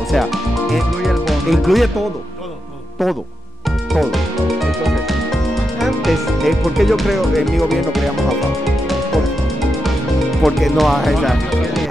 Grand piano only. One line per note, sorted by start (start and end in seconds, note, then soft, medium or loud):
0.00 0.34 A#5 loud
0.32 0.55 D6 loud
0.56 0.81 C6 medium
0.80 3.14 D6 medium
3.65 4.10 A#4 medium
4.13 4.18 C5 loud
4.37 4.62 C#5 loud
4.61 4.83 D#5 loud
4.84 5.07 D#5 loud
5.08 5.33 D#5 loud
5.32 6.00 C5 loud
6.03 6.29 A#4 medium
6.27 7.19 C5 loud
7.46 8.20 G#4 loud
8.18 8.40 C5 loud
8.41 8.88 C#5 loud
8.89 9.14 C#5 loud
9.13 9.87 C5 loud
9.84 9.90 A#4 medium
10.08 11.00 C5 medium
11.27 11.86 D#5 medium